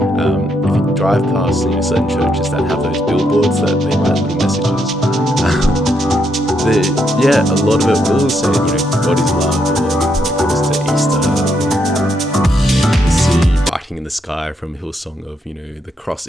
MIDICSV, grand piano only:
0, 0, Header, 1, 2, 480
1, 0, Start_track
1, 0, Key_signature, 1, "major"
1, 0, Tempo, 487805
1, 729, Time_signature, 4, 2, 24, 8
1, 13474, End_track
2, 0, Start_track
2, 0, Title_t, "Grand piano"
2, 0, Program_c, 0, 0
2, 2, Note_on_c, 0, 43, 79
2, 5, Note_on_c, 0, 57, 78
2, 7, Note_on_c, 0, 59, 79
2, 8, Note_on_c, 0, 62, 75
2, 9, Note_on_c, 0, 67, 93
2, 220, Note_off_c, 0, 43, 0
2, 222, Note_off_c, 0, 57, 0
2, 223, Note_off_c, 0, 59, 0
2, 223, Note_off_c, 0, 62, 0
2, 224, Note_off_c, 0, 67, 0
2, 241, Note_on_c, 0, 43, 86
2, 243, Note_on_c, 0, 57, 80
2, 246, Note_on_c, 0, 59, 81
2, 247, Note_on_c, 0, 62, 81
2, 250, Note_on_c, 0, 67, 103
2, 326, Note_off_c, 0, 43, 0
2, 327, Note_off_c, 0, 57, 0
2, 328, Note_off_c, 0, 59, 0
2, 328, Note_off_c, 0, 62, 0
2, 330, Note_off_c, 0, 67, 0
2, 620, Note_on_c, 0, 43, 81
2, 622, Note_on_c, 0, 57, 71
2, 624, Note_on_c, 0, 59, 75
2, 625, Note_on_c, 0, 62, 71
2, 628, Note_on_c, 0, 66, 88
2, 702, Note_off_c, 0, 43, 0
2, 703, Note_off_c, 0, 57, 0
2, 704, Note_off_c, 0, 59, 0
2, 705, Note_off_c, 0, 62, 0
2, 706, Note_off_c, 0, 66, 0
2, 726, Note_on_c, 0, 48, 77
2, 729, Note_on_c, 0, 55, 67
2, 729, Note_on_c, 0, 59, 71
2, 734, Note_on_c, 0, 62, 67
2, 734, Note_on_c, 0, 64, 87
2, 856, Note_off_c, 0, 48, 0
2, 858, Note_off_c, 0, 55, 0
2, 858, Note_off_c, 0, 59, 0
2, 860, Note_off_c, 0, 62, 0
2, 860, Note_off_c, 0, 64, 0
2, 1102, Note_on_c, 0, 48, 81
2, 1103, Note_on_c, 0, 55, 70
2, 1105, Note_on_c, 0, 59, 73
2, 1106, Note_on_c, 0, 62, 71
2, 1109, Note_on_c, 0, 69, 88
2, 1423, Note_off_c, 0, 48, 0
2, 1423, Note_off_c, 0, 55, 0
2, 1425, Note_off_c, 0, 59, 0
2, 1425, Note_off_c, 0, 62, 0
2, 1427, Note_off_c, 0, 69, 0
2, 1444, Note_on_c, 0, 40, 66
2, 1448, Note_on_c, 0, 55, 62
2, 1449, Note_on_c, 0, 59, 62
2, 1452, Note_on_c, 0, 62, 62
2, 1453, Note_on_c, 0, 66, 70
2, 1901, Note_off_c, 0, 40, 0
2, 1903, Note_off_c, 0, 55, 0
2, 1904, Note_off_c, 0, 59, 0
2, 1905, Note_off_c, 0, 62, 0
2, 1906, Note_off_c, 0, 66, 0
2, 1924, Note_on_c, 0, 40, 88
2, 1928, Note_on_c, 0, 55, 74
2, 1929, Note_on_c, 0, 59, 78
2, 1931, Note_on_c, 0, 62, 74
2, 1932, Note_on_c, 0, 67, 89
2, 2141, Note_off_c, 0, 40, 0
2, 2143, Note_off_c, 0, 55, 0
2, 2143, Note_off_c, 0, 59, 0
2, 2144, Note_off_c, 0, 62, 0
2, 2145, Note_off_c, 0, 67, 0
2, 2166, Note_on_c, 0, 40, 84
2, 2167, Note_on_c, 0, 55, 77
2, 2170, Note_on_c, 0, 59, 82
2, 2171, Note_on_c, 0, 62, 77
2, 2173, Note_on_c, 0, 67, 96
2, 2248, Note_off_c, 0, 40, 0
2, 2249, Note_off_c, 0, 55, 0
2, 2250, Note_off_c, 0, 59, 0
2, 2250, Note_off_c, 0, 62, 0
2, 2251, Note_off_c, 0, 67, 0
2, 2538, Note_on_c, 0, 40, 75
2, 2540, Note_on_c, 0, 55, 73
2, 2542, Note_on_c, 0, 59, 74
2, 2544, Note_on_c, 0, 62, 77
2, 2546, Note_on_c, 0, 66, 89
2, 2621, Note_off_c, 0, 40, 0
2, 2622, Note_off_c, 0, 55, 0
2, 2623, Note_off_c, 0, 59, 0
2, 2624, Note_off_c, 0, 62, 0
2, 2625, Note_off_c, 0, 66, 0
2, 2644, Note_on_c, 0, 50, 76
2, 2646, Note_on_c, 0, 57, 68
2, 2649, Note_on_c, 0, 60, 69
2, 2651, Note_on_c, 0, 64, 67
2, 2652, Note_on_c, 0, 66, 80
2, 2775, Note_off_c, 0, 50, 0
2, 2776, Note_off_c, 0, 57, 0
2, 2778, Note_off_c, 0, 60, 0
2, 2779, Note_off_c, 0, 64, 0
2, 2780, Note_off_c, 0, 66, 0
2, 3021, Note_on_c, 0, 50, 79
2, 3021, Note_on_c, 0, 57, 73
2, 3025, Note_on_c, 0, 60, 71
2, 3027, Note_on_c, 0, 64, 74
2, 3029, Note_on_c, 0, 71, 84
2, 3342, Note_off_c, 0, 50, 0
2, 3343, Note_off_c, 0, 57, 0
2, 3345, Note_off_c, 0, 60, 0
2, 3346, Note_off_c, 0, 64, 0
2, 3346, Note_off_c, 0, 71, 0
2, 3366, Note_on_c, 0, 43, 65
2, 3367, Note_on_c, 0, 57, 58
2, 3368, Note_on_c, 0, 59, 62
2, 3371, Note_on_c, 0, 62, 64
2, 3373, Note_on_c, 0, 66, 77
2, 3822, Note_off_c, 0, 43, 0
2, 3823, Note_off_c, 0, 57, 0
2, 3823, Note_off_c, 0, 59, 0
2, 3825, Note_off_c, 0, 62, 0
2, 3826, Note_off_c, 0, 66, 0
2, 3845, Note_on_c, 0, 43, 66
2, 3847, Note_on_c, 0, 57, 58
2, 3850, Note_on_c, 0, 59, 60
2, 3850, Note_on_c, 0, 62, 58
2, 3853, Note_on_c, 0, 64, 72
2, 3949, Note_off_c, 0, 43, 0
2, 3950, Note_off_c, 0, 57, 0
2, 3951, Note_off_c, 0, 59, 0
2, 3951, Note_off_c, 0, 62, 0
2, 3953, Note_off_c, 0, 64, 0
2, 3982, Note_on_c, 0, 43, 85
2, 3983, Note_on_c, 0, 57, 77
2, 3985, Note_on_c, 0, 59, 72
2, 3987, Note_on_c, 0, 62, 70
2, 3990, Note_on_c, 0, 66, 88
2, 4046, Note_off_c, 0, 43, 0
2, 4047, Note_off_c, 0, 57, 0
2, 4048, Note_off_c, 0, 59, 0
2, 4049, Note_off_c, 0, 62, 0
2, 4050, Note_off_c, 0, 66, 0
2, 4328, Note_on_c, 0, 43, 74
2, 4330, Note_on_c, 0, 57, 65
2, 4333, Note_on_c, 0, 59, 68
2, 4334, Note_on_c, 0, 62, 67
2, 4336, Note_on_c, 0, 67, 80
2, 4409, Note_off_c, 0, 43, 0
2, 4410, Note_off_c, 0, 57, 0
2, 4411, Note_off_c, 0, 59, 0
2, 4412, Note_off_c, 0, 62, 0
2, 4413, Note_off_c, 0, 67, 0
2, 4564, Note_on_c, 0, 48, 76
2, 4567, Note_on_c, 0, 55, 66
2, 4569, Note_on_c, 0, 59, 68
2, 4573, Note_on_c, 0, 62, 70
2, 4573, Note_on_c, 0, 64, 83
2, 4695, Note_off_c, 0, 48, 0
2, 4697, Note_off_c, 0, 55, 0
2, 4698, Note_off_c, 0, 59, 0
2, 4700, Note_off_c, 0, 62, 0
2, 4700, Note_off_c, 0, 64, 0
2, 4940, Note_on_c, 0, 48, 80
2, 4942, Note_on_c, 0, 55, 75
2, 4944, Note_on_c, 0, 59, 69
2, 4944, Note_on_c, 0, 62, 68
2, 4947, Note_on_c, 0, 69, 90
2, 5262, Note_off_c, 0, 48, 0
2, 5263, Note_off_c, 0, 55, 0
2, 5264, Note_off_c, 0, 59, 0
2, 5264, Note_off_c, 0, 62, 0
2, 5266, Note_off_c, 0, 69, 0
2, 5287, Note_on_c, 0, 40, 66
2, 5290, Note_on_c, 0, 55, 63
2, 5291, Note_on_c, 0, 59, 61
2, 5293, Note_on_c, 0, 62, 60
2, 5296, Note_on_c, 0, 66, 74
2, 5742, Note_off_c, 0, 40, 0
2, 5744, Note_off_c, 0, 55, 0
2, 5745, Note_off_c, 0, 59, 0
2, 5745, Note_off_c, 0, 62, 0
2, 5747, Note_off_c, 0, 66, 0
2, 5766, Note_on_c, 0, 40, 84
2, 5768, Note_on_c, 0, 55, 77
2, 5770, Note_on_c, 0, 59, 78
2, 5772, Note_on_c, 0, 62, 79
2, 5775, Note_on_c, 0, 67, 94
2, 5982, Note_off_c, 0, 40, 0
2, 5983, Note_off_c, 0, 55, 0
2, 5984, Note_off_c, 0, 59, 0
2, 5985, Note_off_c, 0, 62, 0
2, 5986, Note_off_c, 0, 67, 0
2, 6006, Note_on_c, 0, 40, 90
2, 6007, Note_on_c, 0, 55, 83
2, 6009, Note_on_c, 0, 59, 84
2, 6011, Note_on_c, 0, 62, 85
2, 6012, Note_on_c, 0, 67, 99
2, 6088, Note_off_c, 0, 40, 0
2, 6088, Note_off_c, 0, 55, 0
2, 6090, Note_off_c, 0, 59, 0
2, 6090, Note_off_c, 0, 62, 0
2, 6091, Note_off_c, 0, 67, 0
2, 6377, Note_on_c, 0, 40, 81
2, 6379, Note_on_c, 0, 55, 75
2, 6381, Note_on_c, 0, 59, 71
2, 6384, Note_on_c, 0, 62, 73
2, 6384, Note_on_c, 0, 66, 89
2, 6461, Note_off_c, 0, 40, 0
2, 6462, Note_off_c, 0, 55, 0
2, 6463, Note_off_c, 0, 59, 0
2, 6464, Note_off_c, 0, 62, 0
2, 6464, Note_off_c, 0, 66, 0
2, 6483, Note_on_c, 0, 50, 76
2, 6484, Note_on_c, 0, 57, 72
2, 6486, Note_on_c, 0, 60, 70
2, 6488, Note_on_c, 0, 64, 71
2, 6491, Note_on_c, 0, 66, 83
2, 6615, Note_off_c, 0, 50, 0
2, 6615, Note_off_c, 0, 57, 0
2, 6616, Note_off_c, 0, 60, 0
2, 6617, Note_off_c, 0, 64, 0
2, 6619, Note_off_c, 0, 66, 0
2, 6858, Note_on_c, 0, 50, 79
2, 6859, Note_on_c, 0, 57, 73
2, 6861, Note_on_c, 0, 60, 76
2, 6862, Note_on_c, 0, 64, 73
2, 6866, Note_on_c, 0, 71, 84
2, 7181, Note_off_c, 0, 50, 0
2, 7182, Note_off_c, 0, 57, 0
2, 7183, Note_off_c, 0, 60, 0
2, 7183, Note_off_c, 0, 64, 0
2, 7185, Note_off_c, 0, 71, 0
2, 7207, Note_on_c, 0, 43, 67
2, 7207, Note_on_c, 0, 57, 63
2, 7208, Note_on_c, 0, 59, 63
2, 7212, Note_on_c, 0, 62, 64
2, 7212, Note_on_c, 0, 66, 72
2, 7663, Note_off_c, 0, 43, 0
2, 7663, Note_off_c, 0, 57, 0
2, 7663, Note_off_c, 0, 59, 0
2, 7665, Note_off_c, 0, 62, 0
2, 7665, Note_off_c, 0, 66, 0
2, 7685, Note_on_c, 0, 43, 80
2, 7688, Note_on_c, 0, 57, 77
2, 7691, Note_on_c, 0, 59, 73
2, 7693, Note_on_c, 0, 62, 79
2, 7695, Note_on_c, 0, 67, 92
2, 7902, Note_off_c, 0, 43, 0
2, 7903, Note_off_c, 0, 57, 0
2, 7905, Note_off_c, 0, 59, 0
2, 7906, Note_off_c, 0, 62, 0
2, 7906, Note_off_c, 0, 67, 0
2, 7928, Note_on_c, 0, 43, 87
2, 7928, Note_on_c, 0, 57, 86
2, 7930, Note_on_c, 0, 59, 84
2, 7933, Note_on_c, 0, 62, 84
2, 7935, Note_on_c, 0, 67, 98
2, 8009, Note_off_c, 0, 43, 0
2, 8009, Note_off_c, 0, 57, 0
2, 8010, Note_off_c, 0, 59, 0
2, 8011, Note_off_c, 0, 62, 0
2, 8012, Note_off_c, 0, 67, 0
2, 8301, Note_on_c, 0, 43, 81
2, 8303, Note_on_c, 0, 57, 75
2, 8305, Note_on_c, 0, 59, 74
2, 8307, Note_on_c, 0, 62, 72
2, 8308, Note_on_c, 0, 66, 93
2, 8383, Note_off_c, 0, 43, 0
2, 8383, Note_off_c, 0, 57, 0
2, 8385, Note_off_c, 0, 59, 0
2, 8386, Note_off_c, 0, 62, 0
2, 8386, Note_off_c, 0, 66, 0
2, 8407, Note_on_c, 0, 48, 78
2, 8411, Note_on_c, 0, 55, 72
2, 8412, Note_on_c, 0, 59, 74
2, 8414, Note_on_c, 0, 62, 75
2, 8416, Note_on_c, 0, 64, 85
2, 8537, Note_off_c, 0, 48, 0
2, 8539, Note_off_c, 0, 55, 0
2, 8539, Note_off_c, 0, 59, 0
2, 8540, Note_off_c, 0, 62, 0
2, 8541, Note_off_c, 0, 64, 0
2, 8782, Note_on_c, 0, 48, 84
2, 8782, Note_on_c, 0, 55, 74
2, 8786, Note_on_c, 0, 59, 74
2, 8787, Note_on_c, 0, 62, 74
2, 8790, Note_on_c, 0, 69, 92
2, 9103, Note_off_c, 0, 48, 0
2, 9103, Note_off_c, 0, 55, 0
2, 9105, Note_off_c, 0, 59, 0
2, 9106, Note_off_c, 0, 62, 0
2, 9107, Note_off_c, 0, 69, 0
2, 9125, Note_on_c, 0, 40, 69
2, 9128, Note_on_c, 0, 55, 64
2, 9131, Note_on_c, 0, 59, 64
2, 9132, Note_on_c, 0, 62, 64
2, 9134, Note_on_c, 0, 66, 78
2, 9582, Note_off_c, 0, 40, 0
2, 9583, Note_off_c, 0, 55, 0
2, 9584, Note_off_c, 0, 59, 0
2, 9585, Note_off_c, 0, 62, 0
2, 9586, Note_off_c, 0, 66, 0
2, 9602, Note_on_c, 0, 40, 85
2, 9604, Note_on_c, 0, 55, 76
2, 9606, Note_on_c, 0, 59, 74
2, 9609, Note_on_c, 0, 62, 81
2, 9610, Note_on_c, 0, 67, 96
2, 9820, Note_off_c, 0, 40, 0
2, 9821, Note_off_c, 0, 55, 0
2, 9822, Note_off_c, 0, 59, 0
2, 9823, Note_off_c, 0, 62, 0
2, 9824, Note_off_c, 0, 67, 0
2, 9845, Note_on_c, 0, 40, 93
2, 9845, Note_on_c, 0, 55, 83
2, 9847, Note_on_c, 0, 59, 87
2, 9850, Note_on_c, 0, 62, 86
2, 9851, Note_on_c, 0, 67, 99
2, 9927, Note_off_c, 0, 40, 0
2, 9928, Note_off_c, 0, 55, 0
2, 9928, Note_off_c, 0, 59, 0
2, 9930, Note_off_c, 0, 62, 0
2, 9931, Note_off_c, 0, 67, 0
2, 10221, Note_on_c, 0, 40, 80
2, 10221, Note_on_c, 0, 55, 72
2, 10223, Note_on_c, 0, 59, 74
2, 10225, Note_on_c, 0, 62, 78
2, 10229, Note_on_c, 0, 66, 90
2, 10302, Note_off_c, 0, 40, 0
2, 10303, Note_off_c, 0, 55, 0
2, 10304, Note_off_c, 0, 59, 0
2, 10305, Note_off_c, 0, 62, 0
2, 10307, Note_off_c, 0, 66, 0
2, 10326, Note_on_c, 0, 50, 80
2, 10327, Note_on_c, 0, 57, 69
2, 10329, Note_on_c, 0, 60, 69
2, 10331, Note_on_c, 0, 64, 72
2, 10334, Note_on_c, 0, 66, 86
2, 10456, Note_off_c, 0, 50, 0
2, 10457, Note_off_c, 0, 57, 0
2, 10458, Note_off_c, 0, 60, 0
2, 10459, Note_off_c, 0, 64, 0
2, 10460, Note_off_c, 0, 66, 0
2, 10702, Note_on_c, 0, 50, 77
2, 10703, Note_on_c, 0, 57, 73
2, 10705, Note_on_c, 0, 60, 75
2, 10708, Note_on_c, 0, 64, 76
2, 10708, Note_on_c, 0, 71, 86
2, 11023, Note_off_c, 0, 50, 0
2, 11023, Note_off_c, 0, 57, 0
2, 11025, Note_off_c, 0, 60, 0
2, 11026, Note_off_c, 0, 64, 0
2, 11026, Note_off_c, 0, 71, 0
2, 11045, Note_on_c, 0, 43, 67
2, 11047, Note_on_c, 0, 59, 62
2, 11048, Note_on_c, 0, 57, 66
2, 11050, Note_on_c, 0, 62, 63
2, 11053, Note_on_c, 0, 66, 73
2, 11501, Note_off_c, 0, 43, 0
2, 11503, Note_off_c, 0, 57, 0
2, 11503, Note_off_c, 0, 59, 0
2, 11504, Note_off_c, 0, 62, 0
2, 11506, Note_off_c, 0, 66, 0
2, 11523, Note_on_c, 0, 43, 89
2, 11527, Note_on_c, 0, 57, 80
2, 11528, Note_on_c, 0, 59, 82
2, 11529, Note_on_c, 0, 62, 82
2, 11532, Note_on_c, 0, 67, 95
2, 11741, Note_off_c, 0, 43, 0
2, 11742, Note_off_c, 0, 57, 0
2, 11743, Note_off_c, 0, 59, 0
2, 11744, Note_off_c, 0, 62, 0
2, 11745, Note_off_c, 0, 67, 0
2, 11768, Note_on_c, 0, 43, 93
2, 11769, Note_on_c, 0, 57, 80
2, 11770, Note_on_c, 0, 59, 83
2, 11772, Note_on_c, 0, 62, 83
2, 11774, Note_on_c, 0, 67, 98
2, 11849, Note_off_c, 0, 43, 0
2, 11849, Note_off_c, 0, 57, 0
2, 11850, Note_off_c, 0, 59, 0
2, 11851, Note_off_c, 0, 62, 0
2, 11852, Note_off_c, 0, 67, 0
2, 12139, Note_on_c, 0, 43, 82
2, 12143, Note_on_c, 0, 59, 76
2, 12144, Note_on_c, 0, 57, 76
2, 12146, Note_on_c, 0, 62, 73
2, 12148, Note_on_c, 0, 66, 92
2, 12222, Note_off_c, 0, 43, 0
2, 12224, Note_off_c, 0, 57, 0
2, 12224, Note_off_c, 0, 59, 0
2, 12225, Note_off_c, 0, 62, 0
2, 12226, Note_off_c, 0, 66, 0
2, 12247, Note_on_c, 0, 55, 82
2, 12247, Note_on_c, 0, 59, 73
2, 12252, Note_on_c, 0, 62, 79
2, 12254, Note_on_c, 0, 64, 93
2, 12377, Note_off_c, 0, 55, 0
2, 12377, Note_off_c, 0, 59, 0
2, 12380, Note_off_c, 0, 62, 0
2, 12380, Note_off_c, 0, 64, 0
2, 12624, Note_on_c, 0, 55, 87
2, 12626, Note_on_c, 0, 59, 84
2, 12628, Note_on_c, 0, 62, 82
2, 12632, Note_on_c, 0, 69, 102
2, 12944, Note_off_c, 0, 55, 0
2, 12945, Note_off_c, 0, 59, 0
2, 12946, Note_off_c, 0, 62, 0
2, 12948, Note_off_c, 0, 69, 0
2, 12969, Note_on_c, 0, 55, 75
2, 12973, Note_on_c, 0, 59, 68
2, 12975, Note_on_c, 0, 62, 70
2, 12977, Note_on_c, 0, 66, 86
2, 13424, Note_off_c, 0, 55, 0
2, 13426, Note_off_c, 0, 59, 0
2, 13427, Note_off_c, 0, 62, 0
2, 13428, Note_off_c, 0, 66, 0
2, 13474, End_track
0, 0, End_of_file